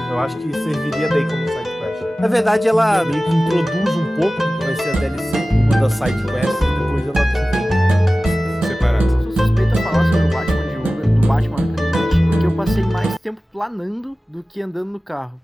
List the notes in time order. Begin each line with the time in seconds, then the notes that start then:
Already playing: B2 B4
0.17 B3 E4 G#4
0.35 B3 E4 G#4
0.53 A3 C5
0.73 G4 A4 C5 D5
0.90 G4 A4 C5 E5
1.08 E3 C5
1.29 G4 A4 B4 C5
1.46 G4 A4 C5
1.63 B3 B4
1.82 A4 B4 D#5
2.01 A4 B4 D#5
2.18 F#3
2.38 A4 B4 D#5
2.54 A4 B4 D#5
2.72 E3
2.91 E4 A4 B4
3.08 E4 A4 B4
3.13 A4
3.26 E3
3.31 A4
3.46 E4 G#4 B4
3.50 B4
3.64 E4 G#4 B4 D5
3.81 A3
3.86 C5
4.01 G4 A4 C5
4.19 G4 A4 B4 C5
4.37 E3 C5
4.58 G4 A4 C5 D5
4.76 G4 A4 C5 E5
4.94 D2 D3 F5, riq
5.14 D4 E4 F4 E5
5.31 D4 F4 F5, riq
5.50 A1 A3
5.69 D4 E4 F4 G5, riq
5.87 D4 E4 F4, riq
5.91 F5
6.04 G1 G3, riq
6.08 F5
6.23 F4 G4 B4
6.28 D5
6.43 F4 G4 B4 C5, riq
6.53 C5
6.60 D2 D3 B4
6.79 F4 G4 B4
6.96 F4 G4 B4, riq
7.14 B1 B3 G#5, riq
7.33 A4 B4 D#5 F#5
7.52 A4 B4 D#5 G#5, riq
7.69 F#2 F#3 A5
7.89 A4 B4 D#5 G#5, riq
8.07 A4 B4 D#5 F#5, riq
8.24 E2 E3 E5, riq
8.45 E4 G#4 B4
8.62 E4 G#4 B4 D5, riq
8.80 B1 B2 B4, riq
8.99 E4 G#4 B4, riq
9.18 E4 G#4 B4
9.36 A1 A3 C5, riq
9.57 G4 A4 C5 D5
9.74 G4 A4 C5 E5, riq
9.92 E2 E3 C5
10.11 G4 A4 C5 D5, riq
10.29 G4 A4 C5 E5, riq
10.47 D2 D3 D5, riq
10.66 D4 F4 C5
10.83 D4 F4 C5, riq
11.03 A1 A3
11.23 D4 F4 C5, riq
11.40 D4 F4 C5, riq
11.57 E2 E3, riq
11.78 D4 E4 A4 D5
11.93 D4 E4 A4 B4, riq
12.11 E2 E3 B4
12.32 D4 E4 G#4, riq
12.49 D4 E4 G#4, riq
12.66 A1 A3 A4, riq
12.76 A4
12.83 A4 B4 C5
12.91 A4
12.97 A4
13.04 A4 B4 C5, riq
13.13 A4